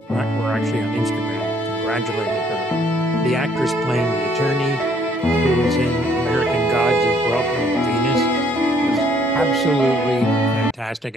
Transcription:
Already playing: C#5
0.07 A2 C#4 A4
0.54 A3 D4
0.97 E4
1.36 F#4
1.41 E4 E5
1.83 A4
2.07 G#4
2.27 F#4 E5
2.70 E3 E4
3.14 A3
3.53 E4 A4
3.96 F#4 A4 E5
4.38 A4
4.80 E4 E5
5.22 E2 G#4 B4
5.45 F#4
5.63 B3 D4
5.85 E4
6.04 E4 F#4
6.26 A4
6.45 G#4 B4 E5
6.89 B4
7.32 F#4 E5
7.57 D4
7.75 B2 E4 G#4
8.15 B3
8.36 C#4
8.55 D4 E4
8.97 C#4 G#4 E5
9.39 B4
9.79 B3 E5
10.21 A2 C#4 A4
10.63 A3 D4

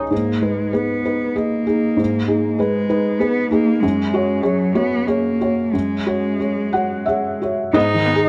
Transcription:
Already playing: C#2 G#2 D#4 G#4 C#5 D#5 G#5
0.11 G#2 A#3
0.41 G#3 D#4 B4
0.73 B3 G#4 B4
1.05 D#4 B4
1.36 A#3 G#4 D#5
1.66 D#4 G#4
1.97 G#2
2.28 D#4 G#4
2.59 G#3 G#4 B4
2.89 D#4 B4
3.20 B3 G#4 B4
3.51 A#3 D#4 G#4
3.81 F#2 G#3
4.14 F#4 C#5
4.43 F#3 G#4 C#5
4.75 B3 F#4 C#5
5.07 A#3 G#4 C#5
5.41 F#4 C#5
5.73 F#2 G#3
6.06 F#4 C#5
6.40 G#4 C#5
6.73 F#4 C#5 F#5
7.06 G#4 C#5 E5
7.42 F#4 C#5
7.73 G#2 B3 D#4 D#5
7.94 D#3
8.05 B3
8.15 G#4

